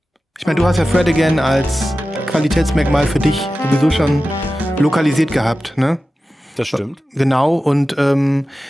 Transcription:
0.44 trombone section D3 F#3
0.60 upright bass G1, upright piano F#3 F#4 F#5, high bongo, high conga, long guiro
0.77 trombone section G3 B3, high conga, high timbale
0.94 upright piano B3 B4 D5, high bongo, high conga, high timbale, short guiro
1.12 upright bass D2, upright piano F#3 F#4 F#5, short guiro
1.29 trombone section F#3 A3, high bongo, high conga, low conga, high timbale, long guiro
1.46 upright piano F#3 F#4 F#5, high conga, high timbale
1.64 upright bass C2, high bongo, low bongo, high conga, short guiro
1.80 upright piano G3 G4 G5, high conga, high timbale, short guiro
1.98 trombone section E3 G3, high bongo, high conga, high timbale, long guiro
2.15 upright piano B2 B4 C5, high bongo, high conga
2.33 trombone section C3 F#3, high bongo, high conga, high timbale, short guiro
2.50 upright bass C2, trombone section E3 G3, upright piano G3 G4 G5, high bongo, high conga, high timbale, short guiro
2.68 high bongo, high conga, long guiro
2.85 upright piano B2 B4 C5, high conga, high timbale
3.02 upright bass A1, high bongo, low bongo, high conga, high timbale, low timbale, short guiro
3.20 trombone section E3 G3, upright piano G3 G4 G5, high bongo, high conga, short guiro
3.38 upright piano G3 G4 G5, high bongo, high conga, long guiro
3.55 trombone section A3 C4, high conga, high timbale
3.72 upright piano C4 C5 E5, high bongo, high conga, high timbale, short guiro
3.90 upright bass E2, trombone section F#3 A3, upright piano A3 A4 G5, short guiro
4.07 high bongo, high conga, low conga, high timbale, long guiro
4.25 trombone section E3, upright piano G3 G4 G5, high conga, low conga, high timbale
4.29 trombone section G3
4.42 upright bass D2, high bongo, low bongo, high conga, short guiro
4.60 trombone section D3, upright piano F#3 F#4 F#5, high conga, high timbale, short guiro
4.64 trombone section F#3
4.77 high bongo, high conga, high timbale, long guiro
4.95 upright piano A3 A4 C5, high bongo, high conga, high timbale
5.12 high bongo, high conga, low timbale, short guiro
5.29 upright bass A1, upright piano F#3 F#4 F#5, high bongo, high conga, short guiro
5.46 high bongo, high conga, low timbale, long guiro
5.64 upright piano A3 A4 C5, low bongo, high conga
5.82 upright bass D2, low bongo, high conga, low timbale, short guiro
5.99 upright piano F#3 F#4 F#5, low bongo, high conga, low timbale, short guiro

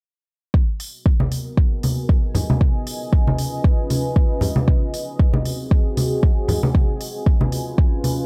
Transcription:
0.54 ambient pad B3 F#4 A#4 D#5 G#5, kick
0.80 open hi-hat
1.06 kick
1.20 high conga
1.32 open hi-hat
1.57 kick
1.83 open hi-hat, high conga
2.09 kick
2.35 ambient pad C#4 F4 B4, open hi-hat, low conga
2.50 high conga
2.61 kick
2.87 open hi-hat
3.13 kick
3.27 high conga
3.38 open hi-hat
3.64 kick
3.90 open hi-hat, high conga
4.16 kick
4.41 open hi-hat, low conga
4.56 high conga
4.68 ambient pad C4 F#4 G#4 G#5, kick
4.94 open hi-hat
5.19 kick
5.34 high conga
5.45 open hi-hat
5.71 kick
5.97 open hi-hat, high conga
6.23 kick
6.48 open hi-hat, low conga
6.63 high conga
6.75 ambient pad C#4 F4 B4, kick
7.01 open hi-hat
7.26 kick
7.41 high conga
7.52 open hi-hat
7.78 kick
8.04 open hi-hat, high conga

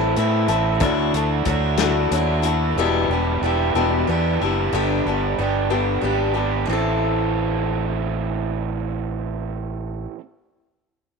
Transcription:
Already playing: fingered electric bass A1, steel-string acoustic guitar A2 E3 C4 E4 A4, overdriven electric guitar E3 A3
0.16 fingered electric bass A2, steel-string acoustic guitar E3 C4 E4 A4, overdriven electric guitar A3, closed hi-hat
0.48 fingered electric bass A1, steel-string acoustic guitar C4 E4 A4, closed hi-hat
0.52 overdriven electric guitar A3
0.80 fingered electric bass D2, steel-string acoustic guitar D3 F#3 A3 D4 E4, kick, closed hi-hat
0.85 overdriven electric guitar F#4
1.13 fingered electric bass D2, steel-string acoustic guitar A3 D4 E4, overdriven electric guitar F#4, closed hi-hat
1.45 fingered electric bass D2, overdriven electric guitar D3 F#4, steel-string acoustic guitar F#3 A3 D4, kick, closed hi-hat
1.50 steel-string acoustic guitar E4
1.77 steel-string acoustic guitar F#3 A3 D4 E4, overdriven electric guitar F#4, snare, closed hi-hat
1.82 steel-string acoustic guitar D3
2.11 fingered electric bass D#2, overdriven electric guitar D3, steel-string acoustic guitar F#3 A3 D4 E4, closed hi-hat
2.17 overdriven electric guitar F#4
2.42 steel-string acoustic guitar A3 D4 E4, overdriven electric guitar F#4, closed hi-hat
2.76 fingered electric bass E1, steel-string acoustic guitar E2 B2 G3 B3 D4 E4, overdriven electric guitar E3 G4
3.08 fingered electric bass E1, overdriven electric guitar E3 G4, steel-string acoustic guitar E4
3.12 steel-string acoustic guitar G3 B3 D4
3.41 fingered electric bass E1, overdriven electric guitar E3 G4, steel-string acoustic guitar G3 B3 D4
3.46 steel-string acoustic guitar E4
3.74 fingered electric bass E1, steel-string acoustic guitar E2 B2 G3 B3 D4 E4, overdriven electric guitar E3 G4
4.07 fingered electric bass E2, overdriven electric guitar E3 G4, steel-string acoustic guitar G3 B3 D4 E4
4.40 fingered electric bass F#1, overdriven electric guitar E3 G4, steel-string acoustic guitar B3 D4 E4
4.45 steel-string acoustic guitar G3
4.72 fingered electric bass G1, steel-string acoustic guitar G2 D3 G3 B3 D4 G4
5.05 fingered electric bass G1, steel-string acoustic guitar B3 D4 G4
5.10 steel-string acoustic guitar G3
5.38 fingered electric bass G1, steel-string acoustic guitar G3 B3 D4 G4
5.70 steel-string acoustic guitar G2 D3 G3 B3 D4 G4
6.01 fingered electric bass G#1, steel-string acoustic guitar G3 B3 D4 G4
6.34 steel-string acoustic guitar G3 B3 D4 G4
6.66 fingered electric bass A1, steel-string acoustic guitar A2 E3 C4
6.71 steel-string acoustic guitar E4 A4

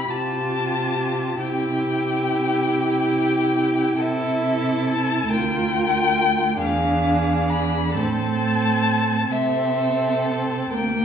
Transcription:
Already playing: violin B5
0.10 cello C3, viola F4, violin G4 A5
1.41 cello C3, viola E4, violin G4 G5
4.00 cello C3, viola E4, violin A4 E5
4.87 violin A5
5.29 cello D2, viola F4, violin A#4 G5
6.60 cello E2, viola D4, violin G#4 F5
7.50 violin B5
7.94 cello A2, viola C4, violin A4 A5
9.31 cello C3, viola C4, violin A4 E5
10.25 violin A5
10.74 cello D2, viola A#3, violin A#4 G5

